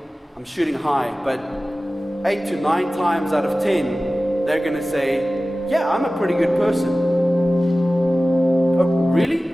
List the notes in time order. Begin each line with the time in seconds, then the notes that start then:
0.51 G3 C5
0.59 D4
0.71 F5 A5
0.78 A#4
5.91 F3
6.02 G4
6.09 C4
7.03 E5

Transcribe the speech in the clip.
I'm shooting high, but eight to nine times out of ten, they're going to say, Yeah, I'm a pretty good person. Oh, really?